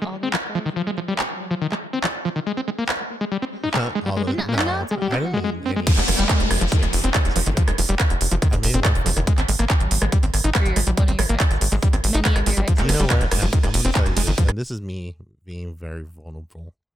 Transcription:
0.02 G#3
0.23 C4
0.34 F3, clap
0.55 F3
0.66 D#3
0.76 F3
0.87 G#3
0.97 F3
1.08 G3
1.19 clap
1.51 F3
1.61 D#3
1.72 G#3, clap
1.93 C4
2.04 F3, clap
2.25 F3
2.36 D#3
2.46 G#3
2.57 C4
2.68 G#3
2.78 A#3
2.89 clap
3.21 G#3
3.32 G3
3.42 C4
3.63 D#4
3.74 G#3, clap
3.95 G#3
4.06 G3
4.17 G#3
4.27 C4
4.38 G#3
4.49 A#3
4.59 clap
4.91 G#3
5.02 G3
5.12 C4, clap
5.34 G#3
5.44 G#3
5.66 C4
5.76 G#3
5.87 F3, kick, closed hi-hat, crash, downlifter
5.97 F1 G#3, clap, closed hi-hat
6.08 F1 F3, cross-stick, open hi-hat
6.19 F1 G3, closed hi-hat
6.29 kick, clap, closed hi-hat
6.40 F1, closed hi-hat
6.51 F1, cross-stick, open hi-hat
6.61 F1 F3, closed hi-hat
6.72 D#3, kick, closed hi-hat
6.83 F1 G#3, cross-stick, closed hi-hat
6.93 F1, open hi-hat
7.04 F1 C4, closed hi-hat
7.14 F3, kick, clap, closed hi-hat
7.25 F1, cross-stick, closed hi-hat
7.36 F1 F3, open hi-hat
7.46 G1 D#3, closed hi-hat
7.57 F3, kick, closed hi-hat
7.68 F1 G#3, cross-stick, closed hi-hat
7.78 F1 F3, open hi-hat
7.89 F1 G3, closed hi-hat
8.00 kick, cross-stick, clap, closed hi-hat
8.10 F1, closed hi-hat
8.21 F1, open hi-hat
8.31 F1 F3, closed hi-hat
8.42 D#3, kick, cross-stick, closed hi-hat
8.53 F1 G#3, closed hi-hat
8.63 F1, open hi-hat
8.74 F1 C4, closed hi-hat
8.85 F3, kick, cross-stick, clap, closed hi-hat
8.95 F1, closed hi-hat
9.06 F1 F3, open hi-hat
9.17 F1 D#3, cross-stick, closed hi-hat
9.27 G#3, kick, closed hi-hat
9.38 G#1 C4, clap, closed hi-hat
9.48 G#1 G#3, open hi-hat
9.59 G#1 A#3, cross-stick, closed hi-hat
9.70 kick, clap, closed hi-hat
9.80 G#1, closed hi-hat
9.91 G#1, open hi-hat
10.02 G#1 G#3, cross-stick, closed hi-hat
10.12 G3, kick, closed hi-hat
10.23 G#1 C4, closed hi-hat
10.34 G#1, cross-stick, open hi-hat
10.44 G#1 D#4, closed hi-hat
10.55 G#3, kick, clap, closed hi-hat
10.66 G#1, closed hi-hat
10.76 G#1 G#3, cross-stick, open hi-hat
10.87 A#1 G3, closed hi-hat
10.97 G#3, kick, closed hi-hat
11.08 G#1 C4, closed hi-hat
11.19 G#1 G#3, cross-stick, open hi-hat
11.29 G#1 A#3, closed hi-hat
11.40 kick, clap, closed hi-hat
11.51 G#1, cross-stick, closed hi-hat
11.61 G#1, open hi-hat
11.72 G#1 G#3, closed hi-hat
11.83 G3, kick, closed hi-hat
11.93 G#1 C4, cross-stick, closed hi-hat
12.04 G#1, open hi-hat
12.14 G#1 D#4, closed hi-hat
12.25 G#3, kick, clap, closed hi-hat
12.36 G#1, cross-stick, closed hi-hat
12.46 G#1 G#3, open hi-hat
12.57 G#1 G3, closed hi-hat
12.68 F3, kick, closed hi-hat
12.78 F1 G#3, clap, closed hi-hat
12.89 F1 F3, cross-stick, open hi-hat, ride
13.00 F1 G3, closed hi-hat
13.10 kick, clap, closed hi-hat
13.21 F1, closed hi-hat
13.31 F1, cross-stick, open hi-hat, ride
13.42 F1 F3, closed hi-hat
13.53 D#3, kick, closed hi-hat
13.63 F1 G#3, cross-stick, closed hi-hat
13.74 F1, open hi-hat, ride
13.85 F1 C4, closed hi-hat
13.95 F3, kick, clap, closed hi-hat
14.06 F1, cross-stick, closed hi-hat
14.17 F1 G#3, open hi-hat, ride
14.27 G1 D#3, closed hi-hat
14.38 F3, kick, closed hi-hat
14.49 F1 G#3, cross-stick, closed hi-hat

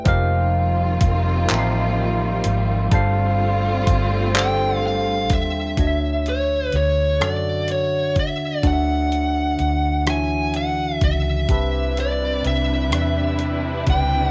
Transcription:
0.04 F1 D#3 F3 G3 A#3 C4 D#4 F4 G4 A#4 F5, kick, closed hi-hat
1.01 F1, kick, closed hi-hat
1.48 A1 F3 D#4 G4 A#4 E5, clap, closed hi-hat
1.58 F5
2.44 G#1, closed hi-hat
2.91 G1 D3 G3 A3 C4 D4 F4 A4 C5, kick, closed hi-hat
2.95 F5
3.87 G1, kick, closed hi-hat
4.34 G3 D4 A4 C5 G5, clap, closed hi-hat
4.38 G5
4.87 F5
5.30 D#2 E5, kick, closed hi-hat
5.77 D2 D3 D4 F#4 C#5 D#5, kick, closed hi-hat
5.87 E5
6.26 C#5, closed hi-hat
6.72 D2, closed hi-hat
6.77 C#5
7.20 F#2 D3 D4 F#4 D5 E5, cross-stick, closed hi-hat
7.30 F#5
7.68 C#5, closed hi-hat
8.16 D#2 E5, kick, closed hi-hat
8.63 D2 D3 D4 F#4 C#5 D5, kick, closed hi-hat
8.67 F#5
8.73 E5
9.12 closed hi-hat
9.59 D2, closed hi-hat
10.05 E3 D4 F#4 C#5 E5, cross-stick, closed hi-hat
10.10 G#5
10.54 F#5, closed hi-hat
11.01 C#2 E5, kick, closed hi-hat
11.48 C2 C3 G3 C4 D4 E4 B4, kick, closed hi-hat
11.52 E5
11.97 D5, closed hi-hat
12.44 C2 E5, closed hi-hat
12.91 E2 C3 C4 D4 B4 D5, cross-stick, closed hi-hat
13.01 E5
13.39 closed hi-hat
13.87 C#2 G5, kick, closed hi-hat
14.25 F#5

